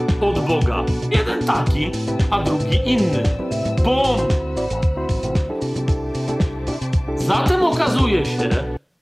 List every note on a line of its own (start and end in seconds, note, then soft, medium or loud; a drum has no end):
0.00 0.32 B3 medium
0.00 0.33 D4 medium
0.00 0.33 F#4 medium
0.00 0.33 A4 loud
0.00 1.65 B4 medium
0.00 1.65 F#5 medium
0.00 3.74 A5 medium
0.00 1.64 D6 medium
0.09 0.37 B1 medium
0.09 kick loud
0.09 snare loud
0.09 closed hi-hat medium
0.35 0.47 B2 loud
0.35 0.43 B3 medium
0.35 0.43 D4 medium
0.35 0.43 F#4 medium
0.35 0.43 D5 medium
0.35 open hi-hat medium
0.49 0.59 B2 loud
0.49 closed hi-hat medium
0.61 0.83 B1 medium
0.61 kick loud
0.61 closed hi-hat medium
0.76 1.25 B3 medium
0.76 1.25 D4 medium
0.76 1.25 F#4 medium
0.76 1.26 A4 loud
0.87 0.99 B2 medium
0.87 kick medium
0.87 open hi-hat loud
0.87 high conga medium
1.02 1.12 B2 medium
1.02 closed hi-hat medium
1.02 low conga medium
1.14 1.25 B1 medium
1.14 kick loud
1.14 snare loud
1.14 closed hi-hat medium
1.28 1.64 B3 medium
1.28 1.64 D4 medium
1.28 1.64 F#4 medium
1.28 1.64 A4 loud
1.28 high conga medium
1.41 1.52 B2 medium
1.41 open hi-hat loud
1.55 1.64 B2 medium
1.55 closed hi-hat medium
1.55 high conga medium
1.55 low conga medium
1.66 1.88 A1 medium
1.66 2.04 C4 medium
1.66 5.58 C4 medium
1.66 2.04 E4 medium
1.66 2.04 G4 medium
1.66 2.04 B4 medium
1.66 3.76 G5 medium
1.66 5.58 E6 medium
1.66 kick loud
1.66 closed hi-hat medium
1.66 shaker medium
1.93 2.14 A2 medium
1.93 open hi-hat loud
1.93 shaker medium
2.07 2.43 C4 medium
2.07 2.43 E4 medium
2.07 2.43 G4 medium
2.07 2.44 B4 loud
2.07 closed hi-hat medium
2.07 low conga medium
2.07 shaker medium
2.19 2.48 A1 medium
2.19 kick loud
2.19 snare loud
2.19 closed hi-hat medium
2.19 shaker medium
2.46 2.57 A2 loud
2.46 2.53 C4 medium
2.46 2.54 E4 medium
2.46 2.54 G4 medium
2.46 2.73 B4 medium
2.46 2.54 D5 medium
2.46 open hi-hat medium
2.46 shaker medium
2.60 2.70 A2 loud
2.60 closed hi-hat medium
2.60 shaker medium
2.72 2.93 A1 medium
2.72 3.14 C5 medium
2.72 kick loud
2.72 closed hi-hat medium
2.72 shaker soft
2.86 3.35 C4 medium
2.86 3.36 E4 medium
2.86 3.36 G4 medium
2.86 3.36 B4 loud
2.98 3.10 A2 medium
2.98 open hi-hat medium
2.98 high conga medium
2.98 shaker medium
3.12 3.22 A2 medium
3.12 3.48 D5 medium
3.12 closed hi-hat medium
3.12 shaker medium
3.25 3.36 A1 medium
3.25 kick loud
3.25 snare loud
3.25 closed hi-hat medium
3.25 shaker medium
3.39 3.75 C4 medium
3.39 3.75 E4 medium
3.39 3.75 G4 medium
3.39 3.75 B4 medium
3.39 high conga medium
3.51 3.62 A2 medium
3.51 3.63 E5 loud
3.51 open hi-hat medium
3.51 low conga medium
3.51 shaker medium
3.65 3.75 A2 medium
3.65 closed hi-hat medium
3.65 high conga medium
3.65 shaker medium
3.77 3.99 D2 loud
3.77 4.14 C4 medium
3.77 4.15 E4 medium
3.77 4.15 F#4 medium
3.77 5.58 C5 medium
3.77 4.15 C5 loud
3.77 5.60 F#5 medium
3.77 5.60 B5 medium
3.77 kick loud
3.77 closed hi-hat medium
3.77 shaker soft
4.04 4.25 A1 medium
4.04 open hi-hat loud
4.04 shaker medium
4.17 4.54 C4 medium
4.17 4.54 E4 medium
4.17 4.54 F#4 medium
4.17 4.54 C5 loud
4.17 closed hi-hat medium
4.17 shaker medium
4.30 4.56 D2 medium
4.30 kick loud
4.30 snare loud
4.30 closed hi-hat medium
4.30 shaker medium
4.56 4.67 A1 medium
4.56 4.64 C4 medium
4.56 4.64 E4 medium
4.56 4.64 F#4 medium
4.56 4.65 D5 medium
4.56 open hi-hat medium
4.56 shaker medium
4.70 4.80 A1 loud
4.70 closed hi-hat medium
4.70 shaker medium
4.82 5.04 D2 medium
4.82 kick loud
4.82 closed hi-hat medium
4.82 shaker medium
4.97 5.46 C4 medium
4.97 5.46 E4 medium
4.97 5.46 F#4 medium
4.97 5.47 C5 loud
5.09 5.20 A1 medium
5.09 kick medium
5.09 open hi-hat loud
5.09 high conga medium
5.09 shaker medium
5.23 5.33 A1 loud
5.23 closed hi-hat medium
5.23 low conga medium
5.23 shaker medium
5.35 5.46 D2 loud
5.35 kick loud
5.35 snare loud
5.35 closed hi-hat medium
5.35 shaker medium
5.49 5.85 D4 medium
5.49 5.85 E4 medium
5.49 5.85 G4 medium
5.49 5.85 A4 medium
5.49 high conga medium
5.61 5.73 C3 medium
5.61 7.71 C5 medium
5.61 7.70 E5 medium
5.61 7.71 A5 medium
5.61 8.77 D6 medium
5.61 open hi-hat loud
5.61 shaker medium
5.75 5.86 C3 medium
5.75 closed hi-hat medium
5.75 high conga medium
5.75 low conga medium
5.75 shaker medium
5.88 6.09 C2 medium
5.88 6.25 D4 medium
5.88 6.25 E4 medium
5.88 6.25 G4 medium
5.88 6.25 A4 loud
5.88 kick loud
5.88 closed hi-hat medium
5.88 shaker soft
6.15 6.35 C3 medium
6.15 open hi-hat loud
6.15 shaker medium
6.28 6.64 D4 medium
6.28 6.64 E4 medium
6.28 6.64 G4 medium
6.28 6.65 A4 loud
6.28 closed hi-hat medium
6.28 low conga medium
6.28 shaker medium
6.40 6.69 C2 medium
6.40 kick loud
6.40 snare loud
6.40 closed hi-hat medium
6.40 shaker medium
6.67 6.78 C3 medium
6.67 6.75 D4 medium
6.67 6.75 E4 medium
6.67 6.75 G4 medium
6.67 6.75 D5 medium
6.67 open hi-hat loud
6.67 shaker medium
6.81 6.91 C3 loud
6.81 closed hi-hat medium
6.81 shaker medium
6.93 7.14 C2 medium
6.93 kick loud
6.93 closed hi-hat medium
6.93 shaker medium
7.07 7.57 D4 medium
7.07 7.57 E4 medium
7.07 7.57 G4 medium
7.07 7.57 A4 loud
7.20 7.31 C3 medium
7.20 open hi-hat loud
7.20 high conga medium
7.20 shaker medium
7.34 7.44 C3 loud
7.34 closed hi-hat medium
7.34 shaker medium
7.46 7.57 C2 medium
7.46 kick loud
7.46 snare loud
7.46 closed hi-hat medium
7.46 shaker medium
7.60 7.96 B3 medium
7.60 7.96 D4 medium
7.60 7.96 F#4 medium
7.60 7.96 A4 loud
7.60 high conga medium
7.72 7.84 B2 loud
7.72 8.77 B4 medium
7.72 8.77 F#5 medium
7.72 8.77 A5 medium
7.72 open hi-hat medium
7.72 low conga medium
7.72 shaker medium
7.87 7.96 B2 medium
7.87 closed hi-hat medium
7.87 high conga medium
7.87 shaker medium
7.98 8.20 B1 medium
7.98 8.36 B3 medium
7.98 8.36 D4 medium
7.98 8.36 F#4 medium
7.98 8.36 A4 loud
7.98 kick loud
7.98 closed hi-hat medium
7.98 shaker medium
8.25 8.46 B2 medium
8.25 open hi-hat loud
8.25 shaker medium
8.39 8.75 B3 medium
8.39 8.75 D4 medium
8.39 8.75 F#4 medium
8.39 8.75 A4 loud
8.39 closed hi-hat medium
8.39 low conga medium
8.39 shaker medium
8.51 8.77 B1 medium
8.51 kick loud
8.51 snare loud
8.51 closed hi-hat medium
8.51 shaker medium